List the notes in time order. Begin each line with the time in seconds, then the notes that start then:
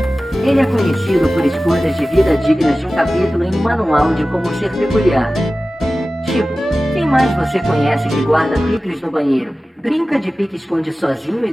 Already playing: C2 C5
0.18 A#4
0.32 G2 C3 G3 A#3 E4 G4 A4
0.77 C3 G3 A#3 E4 G4 A#4
1.07 A#3 E4 G4 C5
1.23 F2 F3 C4 E4 A4
1.52 D5
1.69 F3 C4 E4 A4 E5
2.14 C2 F3 C4 E4 A4 E5
2.44 E5
2.61 F3 C4 E4 A4 F5
2.89 C4 E4 A4 E5
3.05 E2 E3 B3 D4 G#4
3.52 E3 B3 D4 G#4
3.87 C5
3.98 B1 E3 B3 D4 G#4
4.03 B4
4.44 E3 B3 D4 G#4
4.49 B4
4.73 B3 D4 G#4 C5
4.90 A1 E3 G3 C4 E4 A4
5.22 D5
5.35 E3 G3 C4 E4 A4 E5
5.80 E2 E3 G3 C4 E4 A4 E5
6.27 E3 G3 C4 E4 A4 C5
6.56 C4 E4 A4 D5
6.71 D2 D3 F3 A3 C4 D4 A4
6.75 F4
7.02 E5
7.18 D3 F3 A3 C4 D4 F4 A4 F5
7.62 A1 D3 F3 A3 C4 D4 F4 A4 F5
8.09 D3 F3 A3 C4 D4 F4 G4 A4
8.40 C4 D4 G#4 A4
8.55 E2 E3 B3 D4 G#4 B4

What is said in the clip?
Ele é conhecido por escolhas de vida dignas de um capítulo em um manual de como ser peculiar. Tipo, quem mais você conhece que guarda picles no banheiro, brinca de pique-esconde sozinho e